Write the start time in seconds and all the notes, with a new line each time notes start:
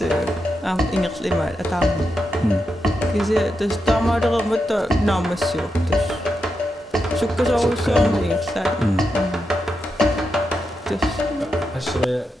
0.03 djembe tone
0.10 cowbell, djembe slap
0.27 bombo rim, djembe slap, djembe tone
0.37 djembe tone
0.44 cowbell, djembe slap
0.79 bombo rim, bombo low, djembe bass, shekere
0.96 cowbell, djembe slap, djembe tone
1.13 djembe slap
1.31 bombo rim, cowbell, djembe tone
1.65 djembe slap, djembe tone
1.81 bombo rim, bombo low, cowbell, djembe tone, djembe bass, shekere
1.99 djembe tone, djembe bass, shekere
2.17 cowbell, djembe slap
2.33 bombo rim, djembe slap, djembe tone
2.50 cowbell, djembe slap
2.68 djembe tone
2.85 bombo rim, bombo low, djembe tone, djembe bass, shekere
3.01 cowbell, djembe slap, djembe tone, djembe bass
3.20 djembe slap
3.36 bombo rim, cowbell, djembe tone
3.70 djembe slap, djembe tone
3.87 bombo rim, bombo low, cowbell, djembe tone, djembe bass, shekere
4.05 djembe tone, djembe bass, shekere
4.22 cowbell, djembe slap
4.39 bombo rim, djembe slap
4.56 cowbell, djembe slap
4.90 bombo rim, bombo low, djembe bass, shekere
5.07 djembe tone
5.24 djembe slap
5.41 bombo rim, cowbell, djembe slap
5.58 djembe slap
5.75 djembe slap, djembe bass
5.92 bombo rim, bombo low, cowbell, djembe slap, djembe tone, djembe bass, shekere
6.09 djembe slap, djembe tone
6.25 cowbell, djembe slap
6.43 bombo rim, djembe slap, shekere
6.60 cowbell, djembe slap
6.77 djembe slap
6.94 bombo rim, bombo low, djembe slap, djembe tone, djembe bass, shekere
7.04 djembe slap
7.11 cowbell, djembe slap, djembe tone
7.13 djembe tone
7.21 djembe tone
7.29 djembe tone, shekere
7.38 djembe slap
7.45 bombo rim, cowbell, djembe tone, djembe bass, shekere
7.54 djembe tone
7.62 djembe slap, djembe tone, shekere
7.72 djembe slap
7.78 djembe slap, djembe tone, shekere
7.88 djembe tone
7.96 bombo rim, bombo low, cowbell, djembe tone, djembe bass, shekere
8.05 djembe slap
8.13 djembe tone, shekere
8.21 djembe tone
8.30 cowbell, djembe slap
8.48 bombo rim, djembe slap
8.65 cowbell, djembe slap
8.81 djembe slap
8.99 bombo rim, bombo low, djembe bass, shekere
9.15 cowbell, djembe slap, djembe tone
9.33 djembe slap
9.50 bombo rim, cowbell, djembe slap
9.68 djembe slap
9.84 djembe slap
10.00 bombo rim, bombo low, cowbell, djembe slap, djembe bass, shekere
10.17 djembe slap, djembe tone, shekere
10.34 cowbell, djembe slap
10.51 bombo rim, djembe slap
10.69 djembe slap
10.86 djembe slap
11.02 bombo rim, bombo low, djembe slap, djembe bass, shekere
11.19 cowbell, djembe slap, djembe tone
11.36 djembe slap
11.53 bombo rim, cowbell, djembe tone
11.62 djembe slap
11.86 djembe slap
11.96 djembe tone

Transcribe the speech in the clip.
Ik heb ingericht, maar het is niet. Dus daarom heb ik het namelijk zo. Zoek je zo, zo, om in je te zijn. Dus. Sorry,